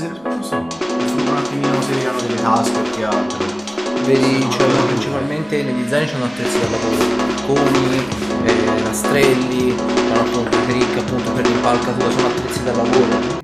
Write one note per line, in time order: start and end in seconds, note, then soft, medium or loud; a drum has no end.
0.00 0.69 G#3 medium
0.00 0.69 C#4 medium
0.00 0.69 E4 medium
0.00 0.69 B4 medium
0.00 0.69 D#5 medium
0.25 0.32 B3 medium
0.25 0.32 E4 medium
0.25 0.32 G#4 medium
0.25 0.32 C#5 medium
0.52 0.58 B3 medium
0.52 0.58 E4 medium
0.52 0.58 G#4 medium
0.52 0.58 C#5 loud
0.71 3.65 G#3 medium
0.71 3.65 C#4 medium
0.71 3.65 E4 medium
0.71 3.65 B4 medium
0.71 3.65 D#5 medium
0.71 closed hi-hat medium
0.81 snare soft
0.89 1.25 B3 medium
0.89 1.25 E4 medium
0.89 1.25 G#4 medium
0.89 1.25 C#5 medium
0.89 closed hi-hat medium
1.00 snare soft
1.08 closed hi-hat medium
1.18 snare soft
1.26 1.32 B3 medium
1.26 1.32 E4 medium
1.26 1.32 G#4 medium
1.26 1.32 C#5 medium
1.26 snare soft
1.26 closed hi-hat medium
1.37 snare soft
1.45 closed hi-hat medium
1.64 1.72 B3 medium
1.64 1.72 E4 medium
1.64 1.72 G#4 medium
1.64 1.72 C#5 loud
1.64 snare soft
1.64 closed hi-hat medium
1.74 snare medium
1.82 closed hi-hat medium
1.92 snare soft
2.01 closed hi-hat medium
2.19 closed hi-hat medium
2.29 snare soft
2.38 2.73 B3 medium
2.38 2.73 E4 medium
2.38 2.73 G#4 medium
2.38 2.73 C#5 medium
2.38 closed hi-hat medium
2.56 closed hi-hat medium
2.66 snare medium
2.75 2.80 B3 medium
2.75 2.80 E4 medium
2.75 2.80 G#4 medium
2.75 2.80 C#5 medium
2.75 closed hi-hat medium
2.85 snare soft
2.93 closed hi-hat medium
3.12 3.20 B3 medium
3.12 3.20 E4 medium
3.12 3.20 G#4 medium
3.12 3.20 C#5 loud
3.12 snare soft
3.12 closed hi-hat medium
3.30 closed hi-hat medium
3.40 snare soft
3.49 closed hi-hat medium
3.59 closed hi-hat soft
3.67 6.62 G#3 medium
3.67 6.62 C#4 medium
3.67 6.62 E4 medium
3.67 6.62 B4 medium
3.67 6.62 D#5 medium
3.67 closed hi-hat medium
3.67 riser medium
3.78 snare soft
3.86 4.21 B3 medium
3.86 4.21 E4 medium
3.86 4.21 G#4 medium
3.86 4.21 C#5 medium
3.86 closed hi-hat medium
3.96 snare soft
4.04 closed hi-hat medium
4.14 snare soft
4.23 4.28 B3 medium
4.23 4.28 E4 medium
4.23 4.28 G#4 medium
4.23 4.28 C#5 medium
4.23 snare medium
4.23 closed hi-hat medium
4.33 snare soft
4.41 closed hi-hat medium
4.60 4.68 B3 medium
4.60 4.68 E4 medium
4.60 4.68 G#4 medium
4.60 4.68 C#5 loud
4.60 snare loud
4.60 closed hi-hat medium
4.70 snare medium
4.70 closed hi-hat medium
4.74 snare medium
4.74 closed hi-hat medium
4.78 snare loud
4.78 closed hi-hat medium
4.89 snare soft
4.97 closed hi-hat medium
6.45 snare medium
6.55 snare medium
6.64 7.73 C#2 loud
6.64 kick loud
6.64 closed hi-hat medium
6.64 crash medium
6.74 snare soft
6.82 7.17 B3 medium
6.82 7.17 E4 medium
6.82 7.17 G#4 medium
6.82 7.17 C#5 medium
6.82 closed hi-hat medium
6.92 snare soft
7.01 snare loud
7.01 closed hi-hat medium
7.11 snare soft
7.19 8.10 G#3 medium
7.19 7.24 B3 medium
7.19 8.10 C#4 medium
7.19 8.10 D#4 medium
7.19 7.24 E4 medium
7.19 8.10 E4 medium
7.19 7.24 G#4 medium
7.19 8.10 B4 medium
7.19 7.24 C#5 loud
7.19 snare medium
7.19 closed hi-hat medium
7.29 snare soft
7.38 closed hi-hat medium
7.56 7.65 B3 medium
7.56 7.64 E4 medium
7.56 7.64 G#4 medium
7.56 7.64 C#5 loud
7.56 snare soft
7.56 closed hi-hat medium
7.66 snare medium
7.75 8.10 C#2 medium
7.75 snare loud
7.75 closed hi-hat medium
7.85 snare soft
7.93 kick medium
7.93 closed hi-hat medium
8.12 9.03 C#2 loud
8.12 kick loud
8.12 closed hi-hat loud
8.22 snare soft
8.30 8.65 B3 medium
8.30 8.65 E4 medium
8.30 8.65 G#4 medium
8.30 8.65 C#5 medium
8.30 closed hi-hat medium
8.40 kick medium
8.49 snare loud
8.49 closed hi-hat medium
8.59 snare medium
8.67 8.73 B3 medium
8.67 8.73 E4 medium
8.67 8.73 G#4 medium
8.67 8.73 C#5 loud
8.67 closed hi-hat medium
8.77 snare soft
8.86 closed hi-hat medium
9.04 9.13 B3 loud
9.04 9.13 E4 medium
9.04 9.13 G#4 medium
9.04 9.13 C#5 loud
9.04 snare soft
9.04 closed hi-hat medium
9.14 kick loud
9.23 9.59 G#1 medium
9.23 snare loud
9.23 closed hi-hat medium
9.33 snare soft
9.41 closed hi-hat medium
9.52 closed hi-hat soft
9.60 10.70 C#2 loud
9.60 kick loud
9.60 closed hi-hat medium
9.70 snare soft
9.78 10.13 B3 medium
9.78 10.13 E4 medium
9.78 10.13 G#4 medium
9.78 10.13 C#5 medium
9.78 closed hi-hat medium
9.89 snare soft
9.97 snare loud
9.97 closed hi-hat medium
10.07 snare soft
10.15 11.06 G#3 medium
10.15 10.21 B3 medium
10.15 11.06 C#4 medium
10.15 11.06 D#4 medium
10.15 10.21 E4 medium
10.15 11.06 E4 medium
10.15 10.21 G#4 medium
10.15 11.06 B4 medium
10.15 10.21 C#5 loud
10.15 snare medium
10.15 closed hi-hat medium
10.26 snare soft
10.34 closed hi-hat medium
10.53 10.61 B3 medium
10.53 10.61 E4 medium
10.53 10.61 G#4 medium
10.53 10.61 C#5 loud
10.53 snare loud
10.53 closed hi-hat medium
10.63 snare soft
10.71 11.07 C#2 medium
10.71 closed hi-hat medium
10.81 snare loud
10.81 closed hi-hat medium
10.90 snare soft
11.00 closed hi-hat medium
11.08 11.82 C#2 loud
11.08 kick loud
11.08 closed hi-hat loud
11.18 snare soft
11.26 11.62 B3 medium
11.26 11.62 E4 medium
11.26 11.62 G#4 medium
11.26 11.62 C#5 medium
11.26 closed hi-hat medium
11.37 kick loud
11.45 snare loud
11.45 closed hi-hat medium
11.55 snare medium
11.63 11.69 B3 medium
11.63 11.69 E4 medium
11.63 11.69 G#4 medium
11.63 11.69 C#5 loud
11.63 closed hi-hat medium
11.74 snare soft
11.82 12.39 G#1 medium
11.82 closed hi-hat medium
12.00 12.09 B3 loud
12.00 12.09 E4 medium
12.00 12.09 G#4 medium
12.00 12.09 C#5 loud
12.00 snare soft
12.00 closed hi-hat medium
12.11 snare soft
12.19 snare loud
12.19 closed hi-hat medium
12.29 snare soft
12.37 12.54 D#2 medium
12.37 kick loud
12.37 closed hi-hat medium
12.48 snare soft
12.56 13.41 C#2 loud
12.56 kick loud
12.56 closed hi-hat medium
12.66 snare soft
12.74 13.10 B3 medium
12.74 13.10 E4 medium
12.74 13.10 G#4 medium
12.74 13.10 C#5 medium
12.74 closed hi-hat medium
12.85 snare soft
12.93 snare loud
12.93 closed hi-hat medium
13.03 snare soft
13.12 13.41 G#3 medium
13.12 13.17 B3 medium
13.12 13.41 C#4 medium
13.12 13.41 D#4 medium
13.12 13.17 E4 medium
13.12 13.41 E4 medium
13.12 13.17 G#4 medium
13.12 13.41 B4 loud
13.12 13.17 C#5 loud
13.12 snare medium
13.12 closed hi-hat medium
13.22 snare soft
13.30 closed hi-hat medium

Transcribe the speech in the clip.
si aspetta un secondo. Frugo un attimino se hanno delle tasche o che altro. Vedi, c'erano principalmente negli zaini c'hanno attrezzi da lavoro, picconi, eh, rastrelli, c'hanno appunto i crick appunto per l'impalcatura, sono attrezzi da lavoro Mhm.